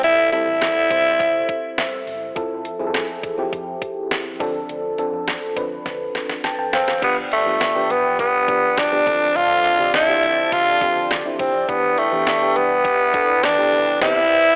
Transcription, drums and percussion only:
0.03 closed hi-hat medium
0.33 closed hi-hat medium
0.62 snare loud
0.62 closed hi-hat medium
0.91 kick medium
0.91 closed hi-hat medium
1.20 kick medium
1.20 closed hi-hat loud
1.49 kick medium
1.49 closed hi-hat medium
1.78 snare loud
1.78 closed hi-hat medium
2.07 open hi-hat medium
2.36 kick loud
2.36 closed hi-hat medium
2.65 closed hi-hat medium
2.94 snare loud
2.94 closed hi-hat medium
3.24 kick medium
3.24 closed hi-hat medium
3.53 kick medium
3.53 closed hi-hat medium
3.82 kick medium
3.82 closed hi-hat medium
4.11 snare loud
4.11 closed hi-hat medium
4.40 kick loud
4.40 open hi-hat medium
4.69 closed hi-hat medium
4.99 closed hi-hat medium
5.28 snare medium
5.28 closed hi-hat medium
5.57 kick medium
5.57 closed hi-hat medium
5.86 kick medium
5.86 snare medium
5.86 closed hi-hat medium
6.15 snare medium
6.15 closed hi-hat medium
6.29 snare medium
6.44 snare medium
6.44 closed hi-hat medium
6.73 snare medium
6.73 closed hi-hat medium
6.88 snare medium
7.02 kick loud
7.02 closed hi-hat medium
7.02 crash medium
7.32 closed hi-hat medium
7.61 snare loud
7.61 closed hi-hat medium
7.90 closed hi-hat medium
8.19 kick medium
8.19 closed hi-hat loud
8.48 kick medium
8.48 closed hi-hat medium
8.77 snare loud
8.77 closed hi-hat medium
9.06 kick loud
9.06 open hi-hat medium
9.36 closed hi-hat medium
9.65 closed hi-hat medium
9.94 snare loud
9.94 closed hi-hat medium
10.23 closed hi-hat medium
10.52 kick medium
10.52 closed hi-hat loud
10.81 kick medium
10.81 closed hi-hat medium
11.11 snare loud
11.11 closed hi-hat medium
11.39 kick medium
11.39 open hi-hat medium
11.69 kick loud
11.69 closed hi-hat medium
11.98 closed hi-hat medium
12.27 snare loud
12.27 closed hi-hat medium
12.56 closed hi-hat medium
12.85 kick loud
12.85 closed hi-hat loud
13.14 kick medium
13.14 closed hi-hat medium
13.43 snare loud
13.43 closed hi-hat medium
13.72 open hi-hat medium
14.02 kick loud
14.02 snare loud
14.02 crash medium

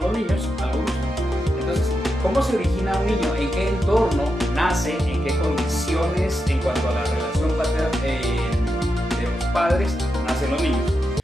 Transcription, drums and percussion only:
0.14 closed hi-hat soft
0.29 kick loud
0.29 closed hi-hat medium
0.44 closed hi-hat soft
0.58 closed hi-hat medium
0.73 closed hi-hat soft
0.88 snare loud
0.88 clap medium
0.88 closed hi-hat medium
1.03 closed hi-hat soft
1.17 closed hi-hat loud
1.32 closed hi-hat soft
1.47 kick loud
1.47 closed hi-hat medium
1.61 closed hi-hat soft
1.76 kick loud
1.76 closed hi-hat loud
1.91 closed hi-hat soft
2.05 snare loud
2.05 clap medium
2.05 closed hi-hat medium
2.20 closed hi-hat soft
2.35 closed hi-hat medium
2.50 closed hi-hat soft
2.64 kick loud
2.64 closed hi-hat medium
2.79 closed hi-hat soft
2.94 closed hi-hat medium
3.09 closed hi-hat soft
3.23 snare loud
3.23 clap medium
3.23 closed hi-hat medium
3.38 closed hi-hat soft
3.53 closed hi-hat medium
3.67 closed hi-hat soft
3.82 kick loud
3.82 closed hi-hat medium
3.97 snare soft
3.97 closed hi-hat soft
4.11 kick medium
4.11 closed hi-hat medium
4.26 closed hi-hat soft
4.41 snare loud
4.41 clap medium
4.41 closed hi-hat medium
4.55 closed hi-hat soft
4.70 closed hi-hat medium
4.85 closed hi-hat soft
5.00 kick loud
5.00 closed hi-hat medium
5.00 tambourine soft
5.14 closed hi-hat soft
5.29 closed hi-hat medium
5.29 tambourine medium
5.44 closed hi-hat soft
5.44 tambourine soft
5.58 snare loud
5.58 clap medium
5.58 closed hi-hat medium
5.58 tambourine soft
5.73 closed hi-hat soft
5.73 tambourine soft
5.88 closed hi-hat medium
5.88 tambourine medium
6.03 closed hi-hat soft
6.03 tambourine soft
6.17 kick loud
6.17 closed hi-hat medium
6.17 tambourine soft
6.32 closed hi-hat soft
6.32 tambourine soft
6.47 kick loud
6.47 closed hi-hat medium
6.47 tambourine medium
6.61 closed hi-hat soft
6.61 tambourine soft
6.76 snare loud
6.76 clap medium
6.76 closed hi-hat medium
6.76 tambourine soft
6.91 closed hi-hat soft
7.05 closed hi-hat medium
7.05 tambourine medium
7.20 closed hi-hat soft
7.20 tambourine soft
7.35 kick loud
7.35 closed hi-hat medium
7.35 tambourine soft
7.50 closed hi-hat soft
7.64 closed hi-hat medium
7.64 tambourine medium
7.79 closed hi-hat soft
7.79 tambourine soft
7.94 snare loud
7.94 clap medium
7.94 closed hi-hat medium
7.94 tambourine soft
8.08 closed hi-hat soft
8.08 tambourine soft
8.23 closed hi-hat medium
8.23 tambourine medium
8.38 closed hi-hat soft
8.38 tambourine soft
8.52 kick loud
8.52 closed hi-hat medium
8.52 tambourine soft
8.67 snare soft
8.67 closed hi-hat soft
8.67 tambourine soft
8.82 kick medium
8.82 closed hi-hat medium
8.82 tambourine medium
8.97 closed hi-hat soft
8.97 tambourine soft
9.11 snare loud
9.11 clap medium
9.11 closed hi-hat medium
9.11 tambourine soft
9.26 closed hi-hat soft
9.41 closed hi-hat medium
9.41 tambourine medium
9.55 closed hi-hat soft
9.55 tambourine soft
9.70 kick loud
9.70 closed hi-hat medium
9.70 tambourine soft
9.85 closed hi-hat soft
10.00 closed hi-hat medium
10.00 tambourine medium
10.14 closed hi-hat soft
10.14 tambourine soft
10.29 snare loud
10.29 clap loud
10.29 closed hi-hat medium
10.29 tambourine soft
10.44 closed hi-hat soft
10.44 tambourine soft
10.58 closed hi-hat medium
10.58 tambourine medium
10.73 closed hi-hat soft
10.73 tambourine soft
10.88 kick loud
10.88 closed hi-hat medium
10.88 tambourine soft
11.02 closed hi-hat soft
11.02 tambourine soft

